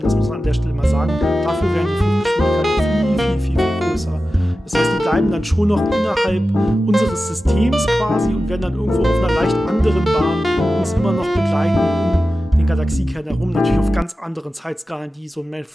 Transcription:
0.03 0.28 G#1 medium
0.03 1.12 F3 medium
0.03 1.13 A#3 medium
0.03 1.13 D#4 medium
0.03 1.13 G4 medium
0.29 muted upright bass stroke soft
0.44 0.82 A#1 medium
0.83 1.21 D2 medium
0.83 1.06 C4 medium
1.08 1.25 D4 medium
1.21 1.60 D#2 medium
1.21 2.30 F3 medium
1.21 2.30 A#3 medium
1.21 2.30 D#4 medium
1.21 1.47 D#4 medium
1.21 2.31 G4 medium
1.48 1.64 E4 medium
1.61 1.99 F2 medium
1.61 1.87 F4 medium
1.86 2.02 G4 medium
2.00 2.23 G2 medium
2.00 2.24 G#4 medium
2.25 2.41 A#4 loud
2.25 muted upright bass stroke soft
2.38 2.77 D#2 medium
2.38 3.47 F3 medium
2.38 3.47 A#3 medium
2.38 3.48 D#4 medium
2.38 3.48 G4 medium
2.38 2.63 C5 loud
2.64 2.81 G#4 loud
2.77 3.15 D2 medium
2.77 3.05 D#4 medium
3.03 3.17 C4 medium
3.16 3.54 C2 medium
3.16 3.33 A#3 medium
3.55 3.93 F2 medium
3.55 4.64 A3 medium
3.55 4.65 C4 medium
3.55 4.65 D#4 medium
3.55 4.65 F#4 medium
3.55 3.80 F#4 medium
3.81 3.94 F4 loud
3.94 4.32 D#2 medium
4.34 4.57 F2 medium
4.59 muted upright bass stroke soft
4.73 4.96 A#1 medium
4.73 4.95 E3 medium
4.73 4.96 A3 medium
4.73 4.96 D4 medium
4.73 4.96 G4 medium
4.73 4.97 A#4 loud
4.98 5.12 A4 medium
4.98 muted upright bass stroke soft
5.12 5.27 D2 medium
5.12 5.34 E3 medium
5.12 5.34 A3 medium
5.12 5.35 D4 medium
5.12 5.35 E4 medium
5.25 5.37 A#1 soft
5.38 5.50 A1 medium
5.51 5.89 E2 medium
5.76 5.88 E3 medium
5.76 5.89 A3 medium
5.76 5.89 D4 medium
5.76 5.89 G4 medium
5.90 6.13 F2 medium
5.90 6.14 C5 loud
6.15 6.25 A#4 loud
6.15 muted upright bass stroke soft
6.28 6.66 G2 medium
6.54 6.67 E3 medium
6.54 6.67 A3 medium
6.54 6.67 D4 medium
6.54 6.68 G4 medium
6.68 7.06 A2 medium
6.94 7.11 C5 loud
7.06 7.44 F2 medium
7.06 7.33 A4 medium
7.45 7.83 D2 medium
7.45 7.68 G3 medium
7.45 7.69 C4 medium
7.45 7.69 F4 medium
7.45 7.69 A#4 medium
7.73 7.85 D5 loud
7.84 8.22 A#1 medium
7.84 8.02 A#4 medium
8.09 8.22 E3 medium
8.09 8.22 A3 medium
8.09 8.23 D4 medium
8.09 8.23 G4 medium
8.23 8.61 F1 medium
8.63 9.01 C2 medium
8.87 9.38 F3 medium
8.87 9.38 A#3 medium
8.87 9.38 E4 medium
8.87 9.39 A4 medium
9.01 9.39 A1 medium
9.01 9.26 C5 medium
9.29 9.45 A#4 loud
9.40 9.64 A#1 medium
9.40 10.00 E3 medium
9.40 10.00 A3 medium
9.40 10.00 D4 medium
9.40 10.01 G4 medium
9.40 9.67 A4 medium
9.65 9.83 C4 medium
9.65 muted upright bass stroke soft
9.79 10.17 D2 medium
9.79 10.06 F4 medium
10.06 10.23 A4 loud
10.18 10.56 E2 medium
10.18 10.78 E3 medium
10.18 10.78 A3 medium
10.18 10.79 D4 medium
10.18 10.79 G4 medium
10.18 10.44 G4 medium
10.45 10.61 F4 loud
10.57 10.95 F2 medium
10.57 11.66 D3 medium
10.57 11.66 G3 medium
10.57 11.67 C4 medium
10.57 10.86 E4 medium
10.57 11.67 F4 medium
10.84 11.00 A3 medium
10.96 11.20 A2 medium
10.96 11.24 C4 medium
11.21 11.39 F4 loud
11.21 muted upright bass stroke soft
11.35 11.73 G2 loud
11.35 12.54 E4 loud
11.74 12.12 F2 medium
11.74 12.83 E3 medium
11.74 12.84 A3 medium
11.74 12.84 D4 medium
11.74 12.84 G4 medium
12.13 12.51 E2 loud
12.52 12.90 D2 loud
12.92 13.15 C2 medium
13.17 muted upright bass stroke soft
13.30 13.68 A#1 medium
13.55 14.02 E3 medium
13.55 14.02 A3 medium
13.55 14.02 D4 medium
13.55 14.02 G4 medium
13.70 14.02 G1 medium

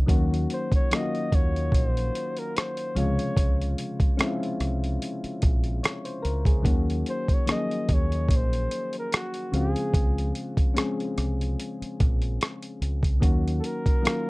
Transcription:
0.06 0.45 D#2 loud
0.06 0.63 D#3 medium
0.06 0.63 F#3 medium
0.06 0.64 A#3 medium
0.06 0.64 C#4 medium
0.06 0.64 F#4 medium
0.06 kick loud
0.06 closed hi-hat medium
0.34 closed hi-hat soft
0.50 0.72 C5 medium
0.50 closed hi-hat medium
0.72 0.96 C#5 medium
0.72 kick medium
0.72 closed hi-hat soft
0.91 2.01 D#3 medium
0.91 2.02 F#3 medium
0.91 2.02 A#3 medium
0.91 2.02 C#4 medium
0.91 0.99 F4 medium
0.91 1.37 D#5 loud
0.91 cross-stick loud
0.91 closed hi-hat medium
1.01 2.06 F#4 medium
1.15 closed hi-hat soft
1.32 1.69 D#2 medium
1.32 1.76 C#5 medium
1.32 kick medium
1.32 closed hi-hat medium
1.56 closed hi-hat soft
1.72 2.09 A#1 medium
1.72 1.87 C#5 medium
1.72 kick medium
1.72 closed hi-hat medium
1.87 2.40 C5 medium
1.97 closed hi-hat soft
2.15 closed hi-hat medium
2.37 2.58 A#4 medium
2.37 closed hi-hat soft
2.57 2.98 C5 medium
2.57 cross-stick loud
2.57 closed hi-hat medium
2.77 closed hi-hat soft
2.95 3.17 C#2 medium
2.95 3.97 C3 medium
2.95 3.96 C#3 medium
2.95 3.96 F3 medium
2.95 3.97 G#3 medium
2.95 3.97 F4 loud
2.95 3.78 C#5 medium
2.95 closed hi-hat medium
3.19 closed hi-hat medium
3.37 3.74 C#2 loud
3.37 kick loud
3.37 closed hi-hat medium
3.62 closed hi-hat soft
3.78 closed hi-hat medium
4.00 kick medium
4.00 closed hi-hat soft
4.17 5.29 F3 medium
4.17 5.29 G#3 medium
4.17 5.29 C4 medium
4.17 5.29 C#4 medium
4.17 4.27 E4 medium
4.17 cross-stick loud
4.17 closed hi-hat medium
4.27 5.33 F4 medium
4.43 closed hi-hat soft
4.60 4.97 C2 medium
4.60 cross-stick soft
4.60 closed hi-hat medium
4.84 closed hi-hat soft
5.02 closed hi-hat medium
5.24 muted fingered electric bass stroke soft
5.24 closed hi-hat soft
5.42 5.80 A#1 medium
5.42 kick loud
5.42 closed hi-hat medium
5.64 closed hi-hat soft
5.83 6.05 C#5 medium
5.83 cross-stick loud
5.83 closed hi-hat medium
6.05 6.23 C5 medium
6.05 closed hi-hat soft
6.22 6.62 C#2 medium
6.22 6.45 A#4 medium
6.22 closed hi-hat medium
6.45 6.86 G#4 medium
6.45 kick medium
6.45 closed hi-hat medium
6.62 7.02 D#2 loud
6.62 7.20 D#3 medium
6.62 7.20 F#3 medium
6.62 7.21 A#3 medium
6.62 7.21 C#4 medium
6.62 7.21 F#4 medium
6.62 kick loud
6.62 closed hi-hat medium
6.90 closed hi-hat soft
7.06 7.35 C5 loud
7.06 closed hi-hat medium
7.28 kick medium
7.28 closed hi-hat soft
7.34 7.49 C#5 medium
7.46 8.57 D#3 medium
7.46 7.54 F3 medium
7.46 8.58 A#3 medium
7.46 8.59 C#4 medium
7.46 8.59 G#4 medium
7.46 cross-stick loud
7.46 closed hi-hat medium
7.52 8.61 F#3 medium
7.52 7.95 D#5 medium
7.71 closed hi-hat soft
7.89 8.26 D#2 medium
7.89 kick medium
7.89 closed hi-hat medium
7.93 8.38 C#5 medium
8.12 closed hi-hat soft
8.28 8.66 A#1 medium
8.28 kick medium
8.28 closed hi-hat medium
8.36 8.97 C5 medium
8.53 closed hi-hat soft
8.71 closed hi-hat medium
8.93 closed hi-hat soft
8.98 9.13 A#4 medium
9.12 9.59 F#4 medium
9.12 cross-stick loud
9.12 closed hi-hat medium
9.34 closed hi-hat soft
9.52 9.74 C#2 medium
9.52 10.53 C#3 medium
9.52 10.54 F3 medium
9.52 10.54 G#3 medium
9.52 10.54 C4 medium
9.52 10.55 F4 medium
9.52 closed hi-hat medium
9.58 10.38 G#4 medium
9.76 closed hi-hat medium
9.94 10.31 C#2 loud
9.94 kick loud
9.94 closed hi-hat medium
10.18 closed hi-hat soft
10.35 closed hi-hat medium
10.57 kick medium
10.57 closed hi-hat soft
10.74 11.86 F3 medium
10.74 11.87 G#3 medium
10.74 11.87 C4 medium
10.74 11.86 C#4 medium
10.74 11.87 G#4 medium
10.74 closed hi-hat medium
10.78 cross-stick loud
11.00 closed hi-hat soft
11.18 11.55 C2 medium
11.18 cross-stick soft
11.18 closed hi-hat medium
11.41 closed hi-hat soft
11.60 closed hi-hat medium
11.82 muted fingered electric bass stroke soft
11.82 closed hi-hat soft
12.00 12.37 A#1 medium
12.00 kick loud
12.00 closed hi-hat medium
12.22 closed hi-hat soft
12.41 cross-stick loud
12.41 closed hi-hat medium
12.63 closed hi-hat soft
12.82 13.19 C#2 medium
12.82 closed hi-hat medium
13.03 kick medium
13.03 closed hi-hat medium
13.20 13.60 D#2 loud
13.20 13.77 D#3 medium
13.20 13.78 F#3 medium
13.20 13.78 A#3 medium
13.20 13.78 C#4 medium
13.20 13.79 F#4 medium
13.20 kick loud
13.20 closed hi-hat medium
13.48 closed hi-hat soft
13.60 13.68 A4 medium
13.64 14.29 A#4 loud
13.64 closed hi-hat medium
13.86 kick medium
13.86 closed hi-hat soft
14.02 14.29 D#3 medium
14.02 14.29 F#3 medium
14.02 14.29 A#3 medium
14.02 14.29 C#4 medium
14.02 14.29 F4 medium
14.02 closed hi-hat medium
14.07 cross-stick loud

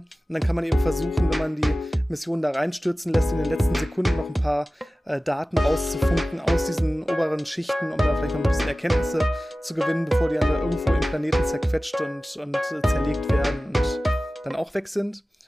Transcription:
0.11 closed hi-hat medium
0.42 kick loud
0.42 closed hi-hat medium
0.72 1.08 F#1 loud
0.72 1.14 C#4 medium
0.72 1.14 F#4 medium
0.72 1.14 G#4 loud
0.72 kick loud
0.72 closed hi-hat medium
1.02 closed hi-hat medium
1.17 1.42 F#1 loud
1.17 1.35 C#4 medium
1.17 1.35 F#4 medium
1.17 1.35 G#4 medium
1.17 kick medium
1.32 snare loud
1.32 clap medium
1.32 closed hi-hat medium
1.63 1.75 F#1 medium
1.63 1.80 C#4 medium
1.63 1.80 F#4 medium
1.63 1.80 G#4 medium
1.63 kick loud
1.63 snare loud
1.63 clap medium
1.63 closed hi-hat medium
1.93 kick medium
1.93 closed hi-hat medium
2.24 closed hi-hat medium
2.54 closed hi-hat medium
2.84 closed hi-hat medium
3.14 3.51 G#1 loud
3.14 3.56 B3 medium
3.14 3.56 D#4 medium
3.14 3.56 G#4 loud
3.14 kick loud
3.14 closed hi-hat medium
3.45 closed hi-hat medium
3.60 3.84 G#1 medium
3.60 3.77 B3 medium
3.60 3.77 D#4 medium
3.60 3.77 G#4 medium
3.60 kick medium
3.75 snare loud
3.75 clap medium
3.75 closed hi-hat medium
4.05 4.17 G#1 medium
4.05 4.22 B3 medium
4.05 4.22 D#4 medium
4.05 4.23 G#4 medium
4.05 kick loud
4.05 snare loud
4.05 clap medium
4.05 closed hi-hat medium
4.35 kick medium
4.35 closed hi-hat medium
4.66 closed hi-hat medium
4.81 cross-stick medium
5.56 5.93 F#1 loud
5.56 5.98 C#4 medium
5.56 5.98 F#4 medium
5.56 5.99 G#4 loud
5.56 5.68 D#5 loud
5.56 kick loud
5.56 closed hi-hat medium
5.56 crash loud
5.87 closed hi-hat medium
6.02 6.26 F#1 loud
6.02 6.19 C#4 medium
6.02 6.20 F#4 medium
6.02 6.20 G#4 medium
6.02 6.14 C#5 medium
6.02 kick medium
6.17 snare loud
6.17 clap medium
6.17 closed hi-hat medium
6.47 6.60 F#1 medium
6.47 6.65 C#4 medium
6.47 6.65 F#4 medium
6.47 6.65 G#4 medium
6.47 6.59 B4 medium
6.47 kick loud
6.47 snare loud
6.47 clap loud
6.47 closed hi-hat medium
6.78 kick loud
6.78 closed hi-hat medium
7.08 7.20 C#5 medium
7.08 closed hi-hat medium
7.39 closed hi-hat medium
7.69 7.81 C#5 medium
7.69 closed hi-hat medium
7.99 8.36 G#1 loud
7.99 8.41 B3 medium
7.99 8.41 D#4 medium
7.99 8.41 G#4 loud
7.99 8.11 D#5 loud
7.99 kick loud
7.99 closed hi-hat medium
8.30 closed hi-hat medium
8.45 8.69 G#1 loud
8.45 8.62 B3 medium
8.45 8.62 D#4 medium
8.45 8.62 G#4 medium
8.45 8.56 C#5 medium
8.45 kick loud
8.60 snare loud
8.60 clap medium
8.60 closed hi-hat medium
8.90 9.02 G#1 medium
8.90 9.07 B3 medium
8.90 9.08 D#4 medium
8.90 9.08 G#4 medium
8.90 9.02 B4 medium
8.90 kick loud
8.90 snare loud
8.90 clap loud
8.90 closed hi-hat medium
9.20 9.63 D#5 medium
9.20 kick loud
9.20 closed hi-hat medium
9.51 closed hi-hat medium
9.81 9.92 C#5 medium
9.81 closed hi-hat medium
10.11 10.23 B4 medium
10.11 kick loud
10.11 closed hi-hat medium
10.41 10.78 F#1 loud
10.41 10.83 C#4 medium
10.41 10.83 F#4 medium
10.41 10.84 G#4 loud
10.41 10.53 D#5 loud
10.41 kick loud
10.41 closed hi-hat medium
10.72 closed hi-hat medium
10.87 11.11 F#1 loud
10.87 11.05 C#4 medium
10.87 11.05 F#4 medium
10.87 11.05 G#4 medium
10.87 10.99 C#5 medium
10.87 kick loud
11.02 snare loud
11.02 clap medium
11.02 closed hi-hat medium
11.32 11.45 F#1 medium
11.32 11.50 C#4 medium
11.32 11.50 F#4 medium
11.32 11.50 G#4 medium
11.32 11.44 B4 medium
11.32 kick loud
11.32 snare loud
11.32 clap loud
11.32 closed hi-hat medium
11.63 kick loud
11.63 closed hi-hat medium
11.93 12.05 C#5 medium
11.93 closed hi-hat medium
12.24 closed hi-hat medium
12.54 12.65 C#5 medium
12.54 closed hi-hat medium
12.84 13.20 G#1 loud
12.84 13.26 B3 medium
12.84 13.26 D#4 medium
12.84 13.26 G#4 loud
12.84 12.95 D#5 loud
12.84 kick loud
12.84 closed hi-hat medium
13.14 closed hi-hat medium
13.29 13.54 G#1 loud
13.29 13.47 B3 medium
13.29 13.47 D#4 medium
13.29 13.47 G#4 medium
13.29 13.41 C#5 medium
13.29 kick loud
13.44 snare loud
13.44 clap loud
13.44 closed hi-hat medium
13.74 13.87 G#1 medium
13.74 13.92 B3 medium
13.74 13.92 D#4 medium
13.74 13.92 G#4 medium
13.74 13.86 B4 medium
13.74 kick loud
13.74 snare loud
13.74 clap loud
13.74 closed hi-hat medium
14.05 14.48 D#5 medium
14.05 kick medium
14.05 closed hi-hat medium
14.36 closed hi-hat medium
14.50 cross-stick medium

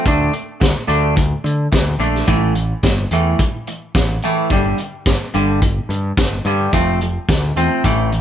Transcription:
0.06 0.28 D2 medium
0.06 0.32 D3 medium
0.06 0.32 A3 medium
0.06 0.33 D4 medium
0.06 kick medium
0.06 closed hi-hat medium
0.33 0.58 D3 medium
0.33 0.58 A3 medium
0.33 closed hi-hat medium
0.61 0.72 D2 medium
0.61 0.86 D3 medium
0.61 0.86 A3 medium
0.61 kick loud
0.61 snare loud
0.61 closed hi-hat medium
0.88 1.33 D2 medium
0.88 1.14 D3 medium
0.88 1.15 A3 medium
0.88 1.15 D4 medium
0.88 closed hi-hat medium
1.16 1.41 D3 medium
1.16 1.41 A3 medium
1.16 kick medium
1.16 closed hi-hat medium
1.44 1.66 D3 medium
1.44 1.69 D3 medium
1.44 1.69 A3 medium
1.44 closed hi-hat medium
1.72 1.94 D2 medium
1.72 1.97 D3 medium
1.72 1.97 A3 medium
1.72 kick loud
1.72 snare loud
1.72 closed hi-hat medium
1.98 2.21 A#1 medium
1.98 2.26 D3 medium
1.98 2.26 A3 medium
1.98 2.26 D4 medium
1.98 closed hi-hat medium
2.15 snare soft
2.27 2.72 A1 medium
2.27 2.54 A2 medium
2.27 2.54 E3 medium
2.27 2.54 A3 medium
2.27 kick loud
2.27 closed hi-hat medium
2.55 2.80 A2 medium
2.55 2.81 E3 medium
2.55 closed hi-hat medium
2.83 3.05 G1 loud
2.83 3.09 A2 medium
2.83 3.09 E3 medium
2.83 kick medium
2.83 snare loud
2.83 closed hi-hat medium
3.11 3.33 E2 medium
3.11 3.38 A2 medium
3.11 3.38 E3 medium
3.11 3.38 A3 medium
3.11 closed hi-hat medium
3.39 3.65 A2 medium
3.39 3.65 E3 medium
3.39 kick loud
3.39 closed hi-hat medium
3.67 3.92 A2 medium
3.67 3.92 E3 medium
3.67 closed hi-hat medium
3.95 4.17 A1 medium
3.95 4.20 A2 medium
3.95 4.20 E3 medium
3.95 kick loud
3.95 snare loud
3.95 closed hi-hat medium
4.22 4.49 A2 medium
4.22 4.49 E3 loud
4.22 4.50 A3 loud
4.22 closed hi-hat soft
4.50 4.72 G1 medium
4.50 4.77 G2 medium
4.50 4.77 D3 medium
4.50 4.77 G3 medium
4.50 kick medium
4.50 closed hi-hat medium
4.78 5.04 G2 medium
4.78 5.04 D3 medium
4.78 closed hi-hat medium
5.06 5.17 G1 medium
5.06 5.31 G2 medium
5.06 5.31 D3 medium
5.06 kick loud
5.06 snare loud
5.06 closed hi-hat medium
5.34 5.78 G1 medium
5.34 5.60 G2 medium
5.34 5.60 D3 medium
5.34 5.60 G3 medium
5.34 closed hi-hat medium
5.62 5.86 G2 medium
5.62 5.87 D3 medium
5.62 kick loud
5.62 closed hi-hat medium
5.89 6.11 G2 medium
5.89 6.15 G2 medium
5.89 6.15 D3 medium
5.89 closed hi-hat medium
6.17 6.39 G1 medium
6.17 6.42 G2 medium
6.17 6.43 D3 medium
6.17 kick loud
6.17 snare loud
6.17 closed hi-hat medium
6.45 6.67 G2 medium
6.45 6.71 G2 medium
6.45 6.71 D3 medium
6.45 6.72 G3 medium
6.45 closed hi-hat soft
6.73 7.17 F1 medium
6.73 6.99 F3 medium
6.73 6.99 A3 medium
6.73 7.00 C4 medium
6.73 kick medium
6.73 closed hi-hat medium
7.01 7.27 F3 medium
7.01 7.27 A3 medium
7.01 closed hi-hat medium
7.28 7.51 D2 medium
7.28 7.54 F3 medium
7.28 7.54 A3 medium
7.28 kick loud
7.28 snare loud
7.28 closed hi-hat medium
7.56 7.67 E2 medium
7.56 7.83 F3 medium
7.56 7.83 A3 medium
7.56 7.83 C4 loud
7.56 closed hi-hat medium
7.84 8.21 A1 medium
7.84 8.10 A2 medium
7.84 8.11 E3 medium
7.84 8.11 A3 medium
7.84 kick medium
7.84 closed hi-hat medium
8.12 8.21 A2 medium
8.12 8.21 E3 medium
8.12 closed hi-hat medium

